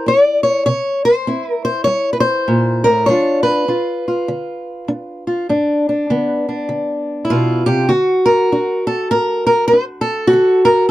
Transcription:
Already playing: E4
0.06 C4 D5
0.43 C#5
0.66 C3 C#5
1.05 C5
1.27 C4 E4
1.51 A#4
1.65 C5
1.84 G3 C#5
2.13 B4
2.20 C5
2.48 A#2
2.84 A2 A#4
3.06 G3 D4 C#5
3.11 F4
3.43 B4
3.68 D4 F4
4.08 F4
4.28 D3
4.88 D4
5.27 F4
5.49 G2 D4
5.89 D4
6.10 D3 B3
6.49 D4
6.69 D3
7.25 E4
7.30 B2 F4
7.66 C3 G4
7.89 D3 F#4
8.26 A#4
8.52 D4 F#4
8.87 A4
9.11 A2 A#4
9.47 A#4
9.68 C5
9.73 D4
10.01 A4
10.27 F#4
10.33 D3
10.65 A#4

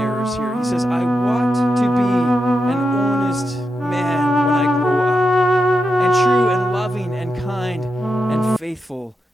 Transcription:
Already playing: B2 A3
0.56 B2 B3
2.72 C#4
3.79 D4
4.84 F#4
5.83 G4
5.90 F#4
7.97 A3

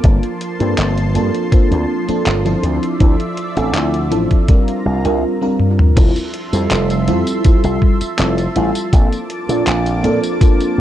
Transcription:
Already playing: A#3
0.03 G1 F3 A#3 C4 D4 F4 A4 A5 C6, kick, closed hi-hat
0.23 closed hi-hat
0.41 closed hi-hat
0.59 G2 A#3 C4 D4 F4 A4, closed hi-hat
0.78 G1, clap, closed hi-hat
0.98 closed hi-hat
1.14 G2 A#3 C4 D4 F4 A4, closed hi-hat
1.34 closed hi-hat
1.52 A#3 C4 D4 F4 A4, muted slap bass stroke, kick, closed hi-hat
1.71 D2, closed hi-hat
2.08 A#3 C4 D4 F4 A4, muted slap bass stroke, closed hi-hat
2.26 G1, clap, closed hi-hat
2.45 F3 C4 D4 E4 A4, closed hi-hat
2.63 D2 D5 E5, closed hi-hat
2.83 closed hi-hat
2.99 D2 F3 C4 D4 E4 A4, kick, closed hi-hat
3.20 closed hi-hat
3.37 closed hi-hat
3.56 A1 F3 C4 D4 E4 A4, closed hi-hat
3.74 D2, clap, closed hi-hat
3.94 closed hi-hat
4.10 A1 F3 C4 D4 E4 A4, closed hi-hat
4.31 kick, closed hi-hat
4.48 G3 C4 D4 F4 A#4 A#5, kick, closed hi-hat
4.68 closed hi-hat
4.85 C2
5.04 C2 G3 C4 D4 F4 A#4, closed hi-hat
5.41 G3 C4 D4 F4 A#4
5.59 high tom
5.79 mid tom
5.95 F1 F3 G3 C4 E4 F4 A4 E5 A5 C6, kick, closed hi-hat, tambourine, crash
6.16 closed hi-hat, tambourine
6.34 closed hi-hat
6.52 F2 G3 C4 E4 F4 A4, closed hi-hat, tambourine
6.71 F1, clap, closed hi-hat, tambourine
6.90 closed hi-hat, tambourine
7.07 F2 G3 C4 E4 F4 A4, closed hi-hat
7.27 closed hi-hat, tambourine
7.44 G3 C4 E4 F4 A4, muted slap bass stroke, kick, closed hi-hat, tambourine
7.64 C2, closed hi-hat, tambourine
7.82 kick
8.01 muted slap bass stroke, closed hi-hat, tambourine
8.18 F1 G3 C4 E4 F4 A4, clap, closed hi-hat, tambourine
8.38 closed hi-hat, tambourine
8.55 A1 G3 C4 E4 F4 A4, closed hi-hat
8.75 closed hi-hat, tambourine
8.92 A#1 A#3 C4 D4 F4 A4 D6, kick, closed hi-hat, tambourine
9.13 closed hi-hat, tambourine
9.30 closed hi-hat
9.49 A#2 A#3 C4 D4 F4 A4, closed hi-hat, tambourine
9.67 A#1, clap, closed hi-hat, tambourine
9.86 closed hi-hat, tambourine
10.03 A#2 A#3 C4 D4 F4 A4, closed hi-hat
10.24 closed hi-hat, tambourine
10.40 A#3 C4 D4 F4 A4, kick, closed hi-hat, tambourine
10.61 closed hi-hat, tambourine

